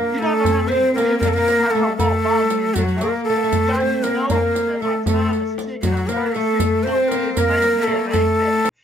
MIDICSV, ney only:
0, 0, Header, 1, 2, 480
1, 0, Start_track
1, 0, Tempo, 512821
1, 423, Time_signature, 6, 3, 24, 8
1, 8136, End_track
2, 0, Start_track
2, 0, Title_t, "Ney"
2, 0, Program_c, 0, 77
2, 0, Note_on_c, 0, 70, 83
2, 176, Note_on_c, 0, 69, 98
2, 190, Note_off_c, 0, 70, 0
2, 640, Note_on_c, 0, 72, 99
2, 654, Note_off_c, 0, 69, 0
2, 876, Note_off_c, 0, 72, 0
2, 881, Note_on_c, 0, 70, 91
2, 1105, Note_off_c, 0, 70, 0
2, 1110, Note_on_c, 0, 70, 94
2, 1197, Note_on_c, 0, 69, 79
2, 1211, Note_off_c, 0, 70, 0
2, 1251, Note_on_c, 0, 70, 97
2, 1265, Note_off_c, 0, 69, 0
2, 1597, Note_on_c, 0, 69, 92
2, 1612, Note_off_c, 0, 70, 0
2, 1837, Note_off_c, 0, 69, 0
2, 1842, Note_on_c, 0, 69, 103
2, 2563, Note_on_c, 0, 66, 89
2, 2577, Note_off_c, 0, 69, 0
2, 2795, Note_on_c, 0, 70, 88
2, 2809, Note_off_c, 0, 66, 0
2, 3026, Note_off_c, 0, 70, 0
2, 3032, Note_on_c, 0, 69, 97
2, 3513, Note_on_c, 0, 72, 94
2, 3527, Note_off_c, 0, 69, 0
2, 3775, Note_on_c, 0, 70, 86
2, 3789, Note_off_c, 0, 72, 0
2, 4013, Note_off_c, 0, 70, 0
2, 4019, Note_on_c, 0, 70, 93
2, 4494, Note_on_c, 0, 69, 91
2, 4508, Note_off_c, 0, 70, 0
2, 4737, Note_off_c, 0, 69, 0
2, 4746, Note_on_c, 0, 69, 78
2, 5178, Note_off_c, 0, 69, 0
2, 5456, Note_on_c, 0, 66, 85
2, 5687, Note_on_c, 0, 70, 83
2, 5701, Note_off_c, 0, 66, 0
2, 5864, Note_off_c, 0, 70, 0
2, 5864, Note_on_c, 0, 70, 71
2, 5917, Note_on_c, 0, 69, 100
2, 5931, Note_off_c, 0, 70, 0
2, 6395, Note_on_c, 0, 72, 97
2, 6409, Note_off_c, 0, 69, 0
2, 6630, Note_on_c, 0, 70, 90
2, 6644, Note_off_c, 0, 72, 0
2, 6866, Note_off_c, 0, 70, 0
2, 6872, Note_on_c, 0, 70, 98
2, 7330, Note_on_c, 0, 69, 89
2, 7344, Note_off_c, 0, 70, 0
2, 7575, Note_off_c, 0, 69, 0
2, 7581, Note_on_c, 0, 69, 100
2, 8136, Note_off_c, 0, 69, 0
2, 8136, End_track
0, 0, End_of_file